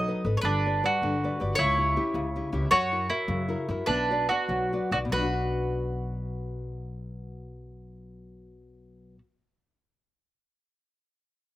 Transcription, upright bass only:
0.00 0.11 B1 medium
0.25 0.37 G#1 medium
0.43 0.81 G1 loud
1.02 1.27 G1 medium
1.41 1.53 G1 medium
1.59 1.95 C#2 loud
2.14 2.40 C#2 medium
2.53 2.65 C#2 loud
2.72 3.09 F#2 loud
3.28 3.54 F#2 loud
3.69 3.81 F#2 loud
3.87 4.27 B1 loud
4.48 4.77 B1 medium
4.91 5.05 B1 medium
5.12 9.18 B1 medium

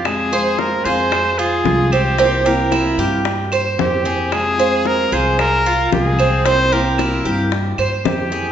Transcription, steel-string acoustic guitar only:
0.05 0.31 C3 medium
0.05 0.31 F3 medium
0.05 0.31 G#3 medium
0.05 0.32 C4 medium
0.05 0.31 F4 medium
0.32 0.85 F3 medium
0.32 0.85 G#3 medium
0.32 0.85 C4 medium
0.32 0.84 F4 medium
0.86 1.11 F3 medium
0.86 1.12 G#3 medium
0.86 1.12 C4 medium
0.86 1.11 F4 medium
1.12 muted steel-string acoustic guitar stroke medium
1.65 2.17 F3 medium
1.65 2.18 G#3 medium
1.65 2.18 C4 medium
1.65 2.18 F4 medium
2.18 2.44 C3 medium
2.18 2.44 E3 medium
2.18 2.44 A#3 medium
2.18 2.44 C4 medium
2.18 2.44 E4 medium
2.45 2.99 E3 medium
2.45 2.98 A#3 medium
2.45 2.98 C4 medium
2.45 2.97 E4 medium
2.98 3.24 E3 medium
2.98 3.25 A#3 medium
2.98 3.25 C4 medium
2.98 3.24 E4 medium
3.25 muted steel-string acoustic guitar stroke medium
3.78 4.31 E3 medium
3.78 4.31 A#3 medium
3.78 4.31 C4 medium
3.78 4.32 E4 medium
4.32 4.57 C3 medium
4.32 4.58 F3 medium
4.32 4.58 G#3 medium
4.32 4.58 C4 medium
4.32 4.57 F4 medium
4.58 5.12 F3 medium
4.58 5.11 G#3 medium
4.58 5.11 C4 medium
4.58 5.10 F4 medium
5.11 5.37 F3 medium
5.11 5.37 G#3 medium
5.11 5.38 C4 medium
5.11 5.37 F4 medium
5.38 muted steel-string acoustic guitar stroke medium
5.91 6.44 F3 medium
5.91 6.44 G#3 medium
5.91 6.45 C4 medium
5.91 6.45 F4 medium
6.45 6.71 C3 medium
6.45 6.71 E3 medium
6.45 6.71 A#3 medium
6.45 6.71 C4 medium
6.45 6.70 E4 medium
6.71 7.25 E3 medium
6.71 7.25 A#3 medium
6.71 7.24 C4 medium
6.71 7.23 E4 medium
7.24 7.51 E3 medium
7.24 7.51 A#3 medium
7.24 7.51 C4 medium
7.24 7.50 E4 medium
7.52 muted steel-string acoustic guitar stroke medium
8.05 8.52 E3 soft
8.05 8.52 A#3 medium
8.05 8.52 C4 medium
8.05 8.52 E4 medium

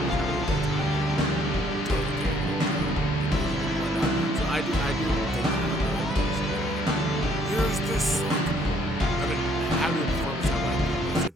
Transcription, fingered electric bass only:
0.00 0.41 C2 medium
0.48 0.79 G1 loud
0.82 1.14 D2 loud
1.19 1.50 D2 medium
2.25 2.45 G1 loud
2.44 2.59 G2 medium
2.79 2.94 E1 loud
2.97 3.28 D2 loud
3.31 3.47 C2 loud
3.50 3.97 G1 loud
4.03 4.19 C2 loud
4.38 4.54 A1 loud
4.73 5.11 G1 loud
5.10 5.25 A2 loud
5.27 5.64 C2 loud
5.63 6.10 G#1 medium
6.16 6.48 G1 loud
6.51 6.83 D2 medium
6.88 7.20 D2 medium
7.94 8.12 G1 medium
8.11 8.27 G2 medium
8.46 8.62 E1 loud
8.65 8.97 E1 loud
9.00 9.15 F1 loud
9.15 9.64 C2 medium
9.69 9.86 F1 medium
10.08 10.24 D1 medium
10.43 10.79 C2 loud
10.79 10.94 D2 loud
10.95 11.28 F1 loud

